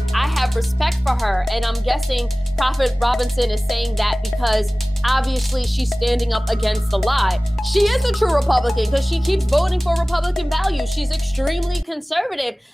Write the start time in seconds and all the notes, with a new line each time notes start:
Already playing: B1
0.08 closed hi-hat
0.24 closed hi-hat
0.27 closed hi-hat
0.32 closed hi-hat
0.36 closed hi-hat
0.41 closed hi-hat
0.45 closed hi-hat
0.52 closed hi-hat
0.64 closed hi-hat
0.92 closed hi-hat
1.07 closed hi-hat
1.19 F#1, closed hi-hat
1.47 closed hi-hat, high bongo
1.63 closed hi-hat
1.75 closed hi-hat
1.91 high bongo
2.03 closed hi-hat
2.18 closed hi-hat
2.31 closed hi-hat
2.46 closed hi-hat
2.58 closed hi-hat, high bongo
2.74 closed hi-hat
2.86 closed hi-hat
3.02 closed hi-hat
3.14 G1, closed hi-hat, high bongo
3.19 closed hi-hat
3.23 closed hi-hat
3.29 closed hi-hat
3.42 closed hi-hat
3.57 closed hi-hat
3.69 closed hi-hat, high bongo
3.85 closed hi-hat
3.97 closed hi-hat
4.13 closed hi-hat, high bongo
4.25 closed hi-hat
4.33 high bongo
4.47 closed hi-hat
4.53 closed hi-hat
4.68 closed hi-hat
4.81 closed hi-hat
4.96 closed hi-hat
5.08 closed hi-hat
5.24 closed hi-hat
5.36 closed hi-hat
5.39 closed hi-hat
5.41 closed hi-hat
5.44 closed hi-hat
5.49 closed hi-hat
5.52 closed hi-hat
5.64 A1, closed hi-hat
5.79 closed hi-hat
5.92 closed hi-hat, high bongo
6.07 closed hi-hat
6.19 closed hi-hat
6.35 closed hi-hat, high bongo
6.47 closed hi-hat
6.63 closed hi-hat
6.75 closed hi-hat
6.91 closed hi-hat
7.03 closed hi-hat, high bongo
7.18 closed hi-hat
7.31 closed hi-hat
7.46 closed hi-hat
7.58 closed hi-hat, high bongo
7.66 closed hi-hat
7.74 closed hi-hat
7.80 closed hi-hat
7.86 B1, closed hi-hat
8.02 closed hi-hat
8.14 closed hi-hat, high bongo
8.29 closed hi-hat
8.42 closed hi-hat
8.57 closed hi-hat, high bongo
8.69 closed hi-hat, high bongo
8.85 closed hi-hat
8.97 closed hi-hat
9.13 closed hi-hat
9.25 closed hi-hat
9.41 closed hi-hat
9.49 closed hi-hat
9.53 closed hi-hat
9.58 closed hi-hat
9.68 closed hi-hat
9.80 closed hi-hat
9.96 closed hi-hat
10.08 F#1, closed hi-hat
10.24 closed hi-hat
10.36 closed hi-hat, high bongo
10.52 closed hi-hat
10.64 closed hi-hat
10.79 closed hi-hat, high bongo
10.92 closed hi-hat
11.13 closed hi-hat
11.19 closed hi-hat
11.35 closed hi-hat
11.47 closed hi-hat, high bongo
11.63 closed hi-hat
11.75 closed hi-hat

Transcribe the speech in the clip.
I have respect for her. And I'm guessing Prophet Robinson is saying that because obviously she's standing up against the lie. She is a true Republican because she keeps voting for Republican values. She's extremely conservative.